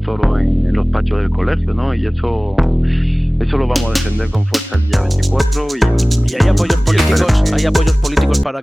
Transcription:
0.00 0.19 G#1 medium
0.23 2.54 E1 medium
2.58 4.31 E1 medium
3.76 snare medium
3.95 snare medium
4.35 mid tom medium
4.54 snare medium
4.74 floor tom medium
4.93 5.40 F#1 loud
4.93 kick loud
4.93 shaker medium
5.11 shaker medium
5.23 shaker medium
5.40 kick loud
5.40 cross-stick loud
5.40 shaker medium
5.52 shaker medium
5.69 shaker medium
5.81 6.28 A#1 loud
5.81 cross-stick loud
5.81 shaker soft
5.99 shaker medium
6.11 shaker medium
6.28 shaker medium
6.40 6.63 G#1 loud
6.40 kick medium
6.40 cross-stick medium
6.40 shaker medium
6.57 shaker medium
6.70 kick medium
6.70 cross-stick medium
6.70 shaker medium
6.87 mid tom loud
6.87 shaker medium
6.99 7.22 D#2 loud
6.99 clap loud
6.99 open hi-hat medium
6.99 shaker medium
7.16 shaker medium
7.29 7.75 G#1 loud
7.29 kick loud
7.29 shaker medium
7.46 shaker medium
7.58 shaker medium
7.75 kick medium
7.75 cross-stick loud
7.75 shaker medium
7.87 kick medium
7.87 shaker medium
8.05 shaker medium
8.17 8.43 C#2 medium
8.17 cross-stick loud
8.17 shaker soft
8.34 shaker medium

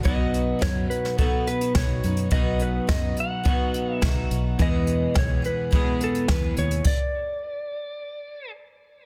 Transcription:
0.03 0.52 B1 medium
0.03 0.61 B2 medium
0.03 0.58 F#3 medium
0.03 0.60 B3 medium
0.03 0.60 D#4 medium
0.03 0.62 F#4 medium
0.03 0.64 D#5 medium
0.03 kick loud
0.03 closed hi-hat medium
0.34 closed hi-hat medium
0.59 0.86 F#2 medium
0.59 1.17 F#3 medium
0.59 1.19 D#4 medium
0.59 0.90 C#5 medium
0.59 kick loud
0.59 snare loud
0.59 closed hi-hat medium
0.63 1.19 F#4 medium
0.90 1.19 B4 medium
0.90 closed hi-hat medium
1.05 snare soft
1.18 1.76 B2 medium
1.18 1.75 F#3 medium
1.18 1.76 B3 medium
1.18 1.76 D#4 medium
1.18 1.77 F#4 medium
1.18 1.48 A4 medium
1.18 kick loud
1.18 closed hi-hat medium
1.47 1.76 B4 medium
1.47 closed hi-hat medium
1.61 closed hi-hat medium
1.75 1.99 B1 medium
1.75 2.04 F#3 medium
1.75 2.05 B3 medium
1.75 2.04 D#4 medium
1.75 2.03 F#4 medium
1.75 2.32 C#5 medium
1.75 kick loud
1.75 snare loud
1.75 closed hi-hat medium
2.03 2.27 F#2 medium
2.03 2.31 B3 soft
2.03 2.32 D#4 soft
2.03 2.32 F#4 soft
2.03 closed hi-hat medium
2.17 closed hi-hat medium
2.30 2.79 B1 medium
2.30 2.88 B2 medium
2.30 2.86 F#3 medium
2.30 2.89 B3 medium
2.30 2.88 D#4 medium
2.30 2.89 F#4 medium
2.30 2.62 D#5 medium
2.30 kick loud
2.30 closed hi-hat medium
2.59 2.91 B4 medium
2.59 closed hi-hat medium
2.87 3.12 F#2 medium
2.87 3.43 F#3 medium
2.87 3.45 B3 medium
2.87 3.45 D#4 medium
2.87 3.45 F#4 medium
2.87 3.18 D#5 medium
2.87 kick loud
2.87 snare loud
2.87 closed hi-hat medium
3.17 3.95 F#5 loud
3.17 closed hi-hat medium
3.43 4.01 B2 medium
3.43 4.00 F#3 medium
3.43 4.01 B3 medium
3.43 4.02 D#4 medium
3.43 4.02 F#4 medium
3.43 kick medium
3.43 closed hi-hat medium
3.74 closed hi-hat medium
3.95 4.28 E5 loud
4.01 4.26 B1 medium
4.01 4.58 F#3 medium
4.01 4.58 B3 medium
4.01 4.59 D#4 medium
4.01 4.60 F#4 medium
4.01 kick loud
4.01 snare loud
4.01 closed hi-hat medium
4.31 4.54 B1 medium
4.31 closed hi-hat medium
4.59 5.15 E2 medium
4.59 5.06 E2 medium
4.59 5.15 B2 medium
4.59 5.13 E3 medium
4.59 5.14 G#3 medium
4.59 5.15 B3 medium
4.59 5.16 G#4 medium
4.59 5.19 D#5 medium
4.59 kick medium
4.59 closed hi-hat medium
4.87 closed hi-hat medium
5.15 5.39 B1 medium
5.15 5.43 G#3 medium
5.15 5.43 B3 medium
5.15 5.41 G#4 medium
5.15 5.45 C#5 medium
5.15 kick loud
5.15 snare loud
5.15 closed hi-hat medium
5.42 5.71 E3 soft
5.42 5.72 G#3 soft
5.42 5.72 B3 soft
5.42 5.71 G#4 soft
5.42 6.03 B4 medium
5.42 closed hi-hat medium
5.71 6.28 E2 medium
5.71 6.28 B2 medium
5.71 6.27 E3 medium
5.71 6.28 G#3 medium
5.71 6.29 B3 medium
5.71 6.29 G#4 medium
5.71 kick medium
5.71 closed hi-hat soft
6.01 6.31 A4 medium
6.01 closed hi-hat medium
6.15 closed hi-hat medium
6.28 6.52 E2 medium
6.28 6.86 B3 medium
6.28 6.86 G#4 medium
6.28 6.56 B4 medium
6.28 kick loud
6.28 snare loud
6.28 closed hi-hat medium
6.57 6.80 D#2 medium
6.57 6.86 C#5 medium
6.57 closed hi-hat medium
6.71 closed hi-hat medium
6.84 8.51 D5 medium
6.84 kick loud
6.84 crash medium

